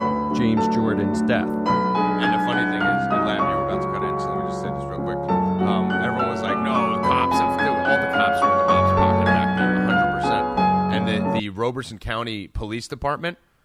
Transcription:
0.00 D2 B4 B5
0.30 F#3 A3 D4
0.57 F#3 A3 D4 A4 A5
0.85 F#3 A3 D4
1.12 F#3 A3 D4
1.41 F#3 A3 D4
1.66 B1 B4 B5
1.95 G#3 D4 G#4 G#5
2.23 G#3 D4 G#5 G#6
2.52 G#3 D4 F#5 F#6
2.80 C2 F5 F6
3.11 F#3 G#3 D#4 D#5 D#6
3.39 C#2 C#5 C#6
3.70 F#3 G#3 F#4
4.01 F#3 G#3 F#4
4.33 F#3 G#3 F#4
4.65 C#2
4.98 F3 G#3 C#4
5.29 F#1 F#2 A4 A5
5.59 F#3 A3 C#4 F#4 F#5
5.90 F#3 A3 C#4 F#5 F#6
6.19 F#3 A3 C#4 E5 E6
6.48 F#3 A3 C#4 D5 D6
6.75 F#3 A3 C#4 C#5 C#6
7.03 F1 F2 B4 B5
7.31 G#3 C#4 G#4 G#5
7.59 G#3 C#4 G#5 G#6
7.85 G#3 C#4 F#5 F#6
8.13 G#3 C#4 F5 F6
8.42 G#3 C#4 C#5 C#6
8.68 F#1 F#2 C#5 C#6
8.97 F#3 A3 C#4 A4 A5
9.26 B1 G#5 G#6
9.57 F#3 B3 D4 F#5 F#6
9.90 C#2 F5 F6
10.23 C#3 B3 C#4 G#4 G#5
10.57 F#1 F#2 G#4 G#5
10.93 C#3 A3 C#4
11.25 C#3 A3 C#4 A4 A5

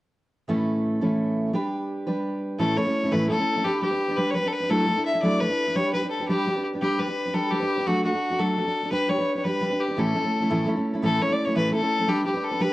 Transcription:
0.48 A2 E3 A3 C#4 E4 A4
1.01 A2 E3 A3 C#4 E4 A4
1.53 G3 D4 G4 B4
2.07 G3 D4 G4 B4
2.59 A2 E3 A3 C#4 E4 A4
2.77 A3 C#4 E4 A4 C#5
2.85 A3 C#4 E4 A4
3.03 A3 C#4 E4 A4
3.11 A2 E3 A3 C#4 E4 A4 B4
3.29 A3 C#4 E4 A4
3.38 A3 C#4 E4 A4
3.56 A3 C#4 E4 A4
3.64 G3 D4 G4 B4
3.82 G3 D4 G4 B4
3.91 D4 G4 B4
4.08 D4 G4 B4
4.17 G3 D4 G4 B4
4.31 G3 B4 C#5
4.35 D4 G4 B4
4.43 D4 G4 B4
4.48 A4
4.53 B4
4.60 D4 G4 B4
4.69 F#3 A3 D4 E4 A4
4.87 A3 D4 E4 A4
4.96 D4 E4 A4
5.06 E5
5.14 D4 E4 A4
5.22 F#3 A3 D4 E4 A4 D5
5.40 A3 D4 E4 A4 B4
5.49 D4 E4 A4
5.67 D4 E4 A4
5.75 G3 D4 G4 B4 C#5
5.93 G3 D4 G4 B4
6.02 D4 G4 B4
6.10 A4
6.20 D4 G4 B4
6.28 G3 D4 G4 B4
6.47 G3 D4 G4 B4
6.55 D4 G4 B4
6.73 D4 G4 B4
6.82 G3 D4 G4 B4
6.99 G3 D4 G4 B4
7.07 D4 G4 B4
7.25 D4 G4 B4
7.34 G3 D4 G4 A4 B4
7.51 G3 D4 G4 B4
7.60 D4 G4 B4
7.77 D4 G4 B4
7.86 F#3 A3 D4 F#4 A4
8.04 A3 D4 F#4 A4
8.13 D4 F#4 A4
8.30 D4 F#4 A4
8.39 F#3 A3 D4 F#4 A4
8.56 A3 D4 F#4 A4
8.65 D4 F#4 A4
8.83 D4 F#4 A4
8.91 G3 D4 G4 B4
9.09 G3 D4 G4 B4 C#5
9.18 D4 G4 B4
9.35 D4 G4 B4 C#5
9.44 G3 D4 G4 B4
9.61 G3 D4 G4 B4
9.70 D4 G4 B4
9.80 G4
9.88 D4 G4 B4
9.97 A2 E3 A3 C#4 E4 A4
10.15 A3 C#4 E4 A4
10.23 A3 C#4 E4 A4
10.40 A3 C#4 E4 A4
10.49 A2 E3 A3 C#4 E4 A4
10.66 A3 C#4 E4 A4
10.75 A3 C#4 E4 A4
10.93 A3 C#4 E4 A4
11.02 A2 E3 A3 C#4 E4 A4
11.20 A3 C#4 E4 A4 C#5
11.29 A3 C#4 E4 A4 D5
11.45 A3 C#4 E4 A4 C#5
11.55 A2 E3 A3 C#4 E4 A4 B4
11.72 A3 C#4 E4 A4
11.81 A3 C#4 E4 A4
11.99 A3 C#4 E4 A4
12.08 G3 D4 G4 B4
12.25 G3 D4 G4 B4
12.34 D4 G4 B4
12.44 A4
12.51 D4 G4 B4
12.60 G3 D4 G4 B4

